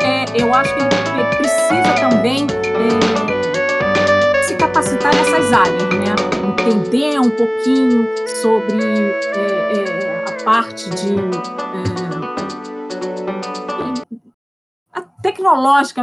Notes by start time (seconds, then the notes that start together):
Already playing: A3 B3 C#4 E4 A4 D5
0.01 A1, closed hi-hat, claves, shaker
0.27 A3, closed hi-hat, shaker
0.39 A1 A3 C#5, kick, closed hi-hat, shaker
0.54 closed hi-hat, shaker
0.65 B3, kick, claves
0.80 A1 C#4, closed hi-hat, shaker
0.91 snare, closed hi-hat, shaker
1.06 E4, closed hi-hat, shaker
1.18 A1 D5
1.32 kick, claves, shaker
1.44 A4 E5, closed hi-hat, shaker
1.58 E4, closed hi-hat, shaker
1.70 A2 C#4 F#5
1.84 B3, snare, shaker
1.96 E5, closed hi-hat, claves, shaker
2.11 A1, closed hi-hat, frame drum, shaker
2.37 A3, closed hi-hat, shaker
2.48 G1 F#3 A4, kick, closed hi-hat, shaker
2.64 closed hi-hat, claves, shaker
2.75 G3
2.89 G1 B3, closed hi-hat, shaker
3.02 snare, closed hi-hat, shaker
3.15 D4, closed hi-hat, shaker
3.28 G1 B4, kick, claves
3.43 shaker
3.54 F#4 C#5, closed hi-hat, shaker
3.69 D4, closed hi-hat, shaker
3.80 G2 B3 D5, kick
3.95 G3, snare, frame drum, claves, shaker
4.07 D5, closed hi-hat, shaker
4.21 G1, closed hi-hat, shaker
4.34 C#5
4.47 F#3, closed hi-hat, shaker
4.59 G1 F#3 B4, kick, closed hi-hat, claves, shaker
4.74 closed hi-hat, shaker
4.86 G3, kick
5.00 G1 B3, closed hi-hat, shaker
5.12 snare, closed hi-hat, shaker
5.26 D4, closed hi-hat, claves, shaker
5.38 G1, frame drum
5.53 kick, shaker
5.64 F#4, closed hi-hat, frame drum, shaker
5.79 D4, closed hi-hat, shaker
5.91 G1 F#3, cross-stick, claves
6.05 G3, closed hi-hat, shaker
6.17 F#3, cross-stick, closed hi-hat, shaker
6.32 D2, cross-stick, closed hi-hat, frame drum, shaker
6.43 B3
6.58 F#3, cross-stick, closed hi-hat, claves, shaker
6.70 A3 E4 A4 B4 E5, shaker
6.85 shaker
7.11 shaker
7.23 shaker
7.38 shaker
7.64 shaker
7.75 shaker
7.90 shaker
8.16 shaker
8.26 B4, shaker
8.43 shaker
8.69 shaker
8.79 C#5, shaker
8.95 shaker
9.22 shaker
9.32 D5, shaker
9.48 shaker
9.74 shaker
9.85 C#5, shaker
10.01 shaker
10.27 shaker
10.39 shaker
10.53 shaker
10.79 shaker
10.91 F#3 D4 A4, shaker
11.06 shaker
11.17 G3
11.32 B3, shaker
11.44 shaker
11.58 D4, shaker
11.85 shaker
11.96 F#4, shaker
12.11 D4, shaker
12.22 B3
12.37 G3, frame drum, shaker
12.50 shaker
12.64 shaker
12.90 F#3, shaker
13.01 F#3, shaker
13.17 shaker
13.27 G3
13.42 B3, shaker
13.55 shaker
13.68 D4, shaker
13.80 frame drum
13.96 shaker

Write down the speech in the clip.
é, eu acho que ele precisa também é, se capacitar nessas áreas, né? entender um pouquinho sobre é, a parte de tecnológica